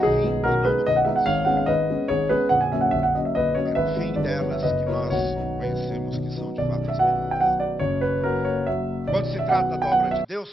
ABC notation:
X:1
M:3/4
L:1/16
Q:1/4=144
K:B
V:1 name="Grand piano"
[DG]4 [FA]2 [GB]2 d f e f | [c^e]2 f e [Bd]4 [Gc]2 [GB]2 | f g e f e f d e [Bd]2 c d | [Be]4 =d B c e [B^d]2 [Ac]2 |
[Fc]4 [FB]6 z2 | [K:Bm] d3 e f3 g f2 d2 | c2 B2 ^A2 c2 e4 | d3 e f3 g f2 e2 |]
V:2 name="Grand piano" clef=bass
[B,,,,B,,,]2 [G,B,D]2 [B,,,,B,,,]2 [G,B,D]2 [B,,,,B,,,]2 [G,B,D]2 | [G,,,G,,]2 [G,B,C]2 [G,,,G,,]2 [G,B,C]2 [G,,,G,,]2 [G,B,C]2 | [A,,,,A,,,]2 [F,A,C]2 [A,,,,A,,,]2 [F,A,C]2 [A,,,,A,,,]2 [F,A,C]2 | [G,,,G,,]2 [G,B,E]2 [=G,,,=G,,]2 [=F,B,=F]2 [^F,,,F,,]2 [^F,A,E]2 |
[B,,,,B,,,]2 [F,B,D]2 [B,,,,B,,,]2 [F,B,D]2 [B,,,,B,,,]2 [F,B,D]2 | [K:Bm] [B,,,,B,,,]4 [F,B,F]4 [F,B,F]4 | [F,,,F,,]4 [F,^A,F]4 [F,A,F]4 | [B,,,,B,,,]4 [F,B,F]4 [F,B,F]4 |]